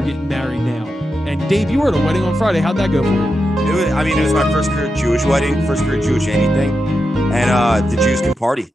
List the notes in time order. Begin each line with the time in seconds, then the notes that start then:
Already playing: D#2
0.02 C#4 D#4 A#4
0.30 D#3 F#3 C#4 D#4 A#4
0.57 A#2 C#4 D#4 A#4
0.85 F#3 C#4 D#4 A#4
1.01 D#3
1.12 D#2 C#4 D#4 A#4
1.28 F2
1.39 D#3 F#3 C#4 D#4 A#4
1.55 F#2
1.67 F1 C#4 D#4 A#4
1.83 F#1
1.94 G#1 G#2 D#3 G3 C4 D#4 C5
2.22 G3 C4 D#4
2.49 D#3 G3 C4 D#4
2.76 G#1 G3 C4 D#4 A#4
3.03 G#2 D#3 G3 C4 D#4 G#4
3.31 D#2 G3 C4 D#4
3.57 D#3 G3 C5
3.61 C4 D#4
3.86 C2 G3 C4 D#4
4.11 C#2 C#3 E3 G#3 C#5
4.16 D#4
4.39 G#3 D#4 D#5
4.44 E3
4.67 C#3 E3 G#3 D#4
4.94 C#2 E3 G#3 D#4
5.22 C#3 E3 G#3 D#4
5.50 D#2 E3 G#3 D#4
5.77 G#1 C#3 E3 G#3 D#4
6.05 G1 E3 G#3 D#4
6.32 G#1 G#2 D#3 G3 C4 D#4 C5
6.59 G3 C4 D#4
6.86 D#3 G3 C4 D#4
7.14 G#1 G3 C4 D#4 A#4
7.41 G#2 D#3 G3 C4 D#4 G#4
7.68 D#2 G3 C4 D#4
7.96 D#3 G3 C4 D#4 C5
8.22 C#2 G#3 C4 F4